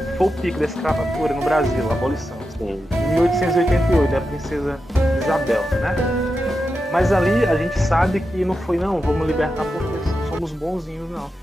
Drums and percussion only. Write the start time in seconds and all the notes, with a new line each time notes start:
0.01 darbuka ka
0.12 riq, darbuka ka
0.25 riq, darbuka ka
0.37 riq, darbuka tek, frame drum
0.50 riq, darbuka ka
0.63 riq, darbuka tek
0.76 riq, darbuka ka
0.88 riq, frame drum, darbuka dum
1.14 riq, darbuka tek, frame drum
1.39 riq, darbuka ka
1.64 riq, frame drum, darbuka dum
1.78 darbuka ka
1.90 riq, frame drum, darbuka dum
2.03 darbuka ka
2.16 riq
2.29 riq, darbuka ka
2.40 riq, darbuka tek, frame drum
2.66 riq
2.91 riq, frame drum, darbuka dum
3.16 riq, darbuka tek, frame drum
3.43 riq, darbuka ka
3.67 riq, frame drum, darbuka dum
3.93 riq, frame drum, darbuka dum
4.07 darbuka ka
4.19 riq
4.32 riq, darbuka ka
4.44 riq, darbuka tek, frame drum
4.71 riq
4.95 riq, frame drum, darbuka dum
5.21 riq, frame drum
5.47 riq, darbuka ka
5.72 frame drum, darbuka dum
5.85 darbuka ka
5.97 riq, frame drum, darbuka dum
6.11 darbuka ka
6.25 riq
6.36 riq, darbuka ka
6.48 riq, darbuka tek, frame drum
6.75 riq
6.99 riq, frame drum, darbuka dum
7.25 riq, darbuka tek, frame drum
7.51 riq, darbuka ka
7.76 riq, frame drum, darbuka dum
7.89 riq, darbuka ka
8.01 riq, frame drum, darbuka dum
8.15 darbuka ka
8.28 riq, darbuka ka
8.41 darbuka ka
8.52 riq, darbuka tek, frame drum
8.66 darbuka ka
8.78 riq, darbuka tek
8.91 darbuka ka
9.03 frame drum, darbuka dum
9.29 darbuka tek, frame drum
9.56 darbuka ka
9.80 frame drum, darbuka dum
10.06 frame drum, darbuka dum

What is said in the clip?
Foi o pico da escravatura no Brasil, a abolição. Sim. De 1888, da princesa Isabel, né? Mas ali a gente sabe que não foi, não, vamos libertar porque somos bonzinhos, não.